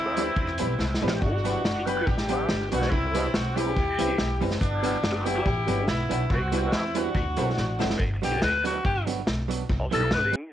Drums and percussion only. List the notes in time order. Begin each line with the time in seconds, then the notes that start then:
0.17 closed hi-hat
0.36 kick
0.47 cross-stick
0.58 closed hi-hat
0.79 snare
0.94 snare
1.08 snare
1.22 kick
1.45 closed hi-hat
1.65 snare
1.87 closed hi-hat
2.07 kick
2.18 snare
2.29 closed hi-hat
2.49 snare
2.72 closed hi-hat
2.81 snare
2.92 kick
3.15 closed hi-hat
3.34 snare
3.57 closed hi-hat
3.77 kick
3.99 closed hi-hat
4.18 snare
4.41 open hi-hat
4.51 snare
4.61 kick, hi-hat pedal
4.83 closed hi-hat
5.04 snare
5.26 closed hi-hat
5.46 kick
5.68 closed hi-hat
5.88 snare
6.11 closed hi-hat
6.30 kick
6.52 closed hi-hat
6.72 snare
6.95 closed hi-hat
7.15 kick
7.37 closed hi-hat
7.57 snare
7.80 snare
7.90 snare
8.00 kick
8.23 closed hi-hat
8.42 snare
8.65 closed hi-hat
8.85 kick
9.07 closed hi-hat
9.27 snare
9.51 closed hi-hat
9.69 kick
9.92 closed hi-hat
10.11 snare